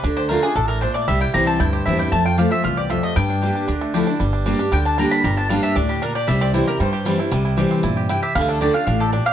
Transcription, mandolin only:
\new Staff \with { instrumentName = "Mandolin" } { \time 4/4 \key g \dorian \tempo 4 = 231 r8 c''8 bes'8 gis'8 a'8 bes'8 c''8 d''8 | e''8 g''8 bes''8 a''8 g''8 c''8 e''8 g''8 | a''8 g''8 f''8 e''8 f''8 d''8 e''8 ees''8 | g''2 r2 |
r2 g''8 a''8 bes''8 b''8 | bes''8 a''8 f''8 e''8 d''8 g'8 bes'8 d''8 | e''8 d''8 c''8 bes'8 c''2 | r2. g''8 e''8 |
f''8 a'8 d''8 f''8 f''8 a'8 d''8 f''8 | }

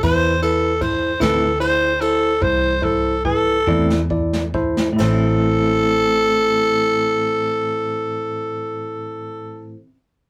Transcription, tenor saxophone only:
\new Staff \with { instrumentName = "Tenor saxophone" } { \time 12/8 \key a \minor \tempo 4. = 45 c''8 a'8 c''8 a'8 c''8 a'8 c''8 a'8 a'4 r4 | a'1. | }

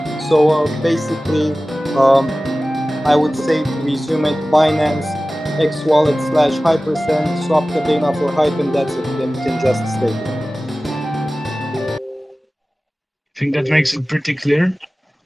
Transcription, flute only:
\new Staff \with { instrumentName = "Flute" } { \time 4/4 \key g \minor \tempo 4 = 100 f''16 aes''8 ees''8 d''16 c''8 b'16 a'8 b'8. ees''8~ | ees''16 g''8 ees''8 d''16 c''8 bes'16 r8 bes'8. f''8~ | f''16 g''8 ees''8. d''16 c''4. r16 f''8~ | f''16 a''8 f''8 d''16 c''8 a'16 g'8 a'8. f''8~ |
f''16 g''8 ees''8 d''16 r8 a''16 g''8 a''8. d''8 | }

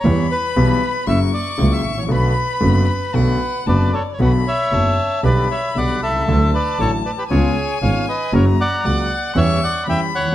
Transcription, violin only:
\new Staff \with { instrumentName = "Violin" } { \time 4/4 \key b \minor \tempo 4 = 116 b''2 cis'''2 | b''2 fis''4 a''8 d''8 | b''4 a''4 b''2 | a''2 gis''2 |
ais''4 fis''4 cis'''4 b''4 | }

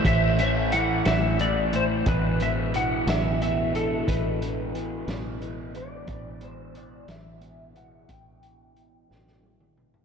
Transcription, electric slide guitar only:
\new Staff \with { instrumentName = "Electric slide guitar" } { \time 6/8 \key e \minor \tempo 4. = 60 e''8 e''8 fis''8 e''8 d''8 c''8 | b'8 e''8 fis''8 e''8 e''8 a'8 | b'2~ b'8 d''8 | d''8 c''8 d''8 e''4 fis''8 |
g''2 r4 | }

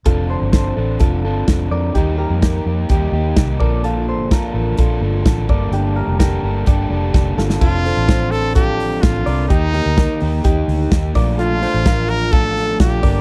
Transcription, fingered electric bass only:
\new Staff \with { instrumentName = "Fingered electric bass" } { \clef bass \time 4/4 \key f \mixolydian \tempo 4 = 127 f,,8. g,,8. a,,8 f,,8 g,,8 f,,8 f,8 | ees,8. f,8. f,8 ees,8 ees,8 c,8 bes,,8~ | bes,,8. g,,8. a,,8 bes,,8 g,,8 a,,8 g,,8 | g,,8. f,,8. g,,8 g,,8 f,,8 f,,8 g,,8 |
f,,8. a,,2~ a,,16 a,,8 c,8 | ees,8. d,8 r16 ees,8 ees,8 d,8 ees,8 bes,,8~ | bes,,8. a,,2~ a,,16 bes,,8 g,,8 | }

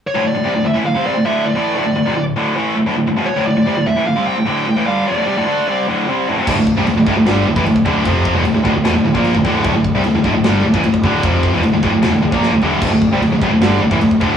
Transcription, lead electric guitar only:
\new Staff \with { instrumentName = "Lead electric guitar" } { \time 4/4 \key d \minor \tempo 4 = 151 cis''8 d''4 e''8 f''8 d''8 e''8 d''8~ | d''4. r2 r8 | cis''8 d''4 e''8 f''8 g''4. | f''8 d''2 r4. |
r1 | r1 | r1 | r1 |
r1 | }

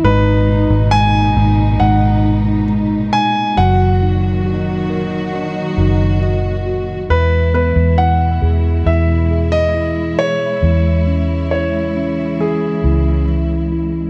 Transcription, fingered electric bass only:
\new Staff \with { instrumentName = "Fingered electric bass" } { \clef bass \time 4/4 \key e \lydian \tempo 4 = 68 gis,,8. gis,,8. gis,,8 gis,,4. r8 | fis,,2~ fis,,8 fis,,4. | e,8. e,8. e,8 e,4. r8 | e,2~ e,8 cis,4. | }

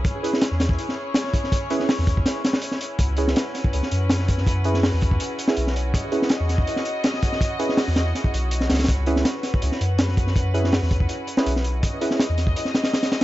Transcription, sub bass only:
\new Staff \with { instrumentName = "Sub bass" } { \clef bass \time 4/4 \key cis \minor \tempo 4 = 163 b,,16 r4 e,8. r2 | r4 r16 e,8. r2 | cis,4 r4 cis,16 r16 fis,4.~ | fis,4~ fis,16 e,8. r4 b,,4~ |
b,,16 r4 e,8. r2 | r4 r16 e,8. r8 b,,4 cis,8 | cis,4 r4 cis,16 r16 fis,4.~ | fis,4~ fis,16 e,8. r4 b,,4~ |
b,,16 r4 e,8. r2 | }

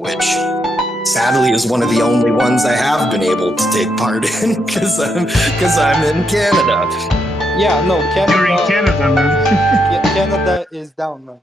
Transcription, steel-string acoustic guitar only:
\new Staff \with { instrumentName = "Steel-string acoustic guitar" } { \time 3/4 \key a \dorian \tempo 4 = 102 << { <g e' fis' b'>8 b'8 fis'8 e'4 fis'8 | <a d' fis' a'>8 a'8 fis'8 d'4 fis'8 | <a c' e'>8 e'8 e'8 c'4 e'8~ | e'2. |
r2. | r2. | } \\ { e4 g4 g4 | d4 a4 a4 | a,4 a4 a4 | r2. |
r2. | r2. | } >> }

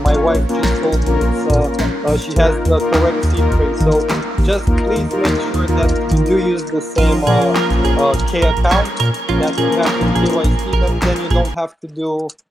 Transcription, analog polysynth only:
\new Staff \with { instrumentName = "Analog polysynth" } { \time 4/4 \key bes \minor \tempo 4 = 104 <bes des' f' des''>8 r16 <bes des' f' bes'>8. r16 <bes des' f' bes'>4~ <bes des' f' bes'>16 r4 | <bes ees' f' bes'>8 r16 <bes ees' f' bes'>8. r16 <bes ees' f' bes'>4~ <bes ees' f' bes'>16 r4 | <bes ees' f' bes'>8 r16 <bes ees' f' bes'>8. r16 <bes ees' f' bes'>4~ <bes ees' f' bes'>16 r4 | <f bes des' f' bes'>16 r16 <f bes des' f' bes'>4~ <f bes des' f' bes'>16 r2 r16 |
<f bes des' f' bes'>16 r16 <f bes des' f' bes'>4~ <f bes des' f' bes'>16 r2 r16 | }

